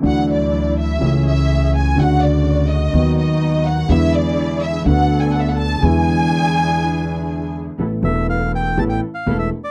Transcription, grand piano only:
X:1
M:4/4
L:1/8
Q:1/4=124
K:Emix
V:1 name="Grand piano" clef=bass
[D,,D,E,A,DF]4 [C,,C,E,A,CG]4 | [D,,C,D,A,F]4 [^D,,^D,F,B,F]4 | [E,,D,E,G,B,E]4 [D,,D,A,B,F]4 | [E,,D,E,G,B,E]8 |
[K:C] [A,,,A,,E,A,B,A] [E,,,E,,E,A,B,A]3 [A,,,A,,E,A,B,A] z [E,,,E,,E,A,B,A] z |]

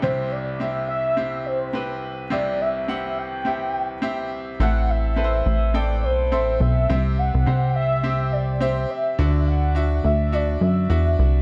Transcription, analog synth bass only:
X:1
M:4/4
L:1/16
Q:"Swing 16ths" 1/4=105
K:Clyd
V:1 name="Analog synth bass" clef=bass
z16 | z16 | A,,,6 A,,,4 B,,,2 A,,,2 B,,,2 | C,,3 C,, C,,8- C,,2 z2 |
D,,6 D,,4 F,,2 E,,2 C,,2 |]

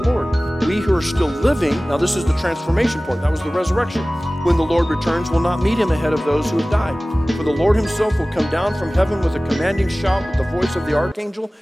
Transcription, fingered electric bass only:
X:1
M:4/4
L:1/16
Q:1/4=108
K:Elyd
V:1 name="Fingered electric bass" clef=bass
E,,,2 z E,,,3 G,,,4 G,,,2 E,,,2 C,,2 | D,,2 z D,,3 F,,4 F,,2 D,,2 F,,,2 | G,,,2 z G,,,3 B,,,4 B,,,2 z G,,, G,,2 | E,,,2 z E,,,3 G,,,4 G,,,2 E,,,2 F,,,2 |
E,,,2 z E,,,3 G,,,4 G,,,2 E,,,2 C,,2 |]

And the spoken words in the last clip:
Lord. We who are still living, now this is the transformation part, that was the resurrection when the Lord returns will not meet him ahead of those who have died. For the Lord himself will come down from heaven with a commanding shout, with the voice of the archangel,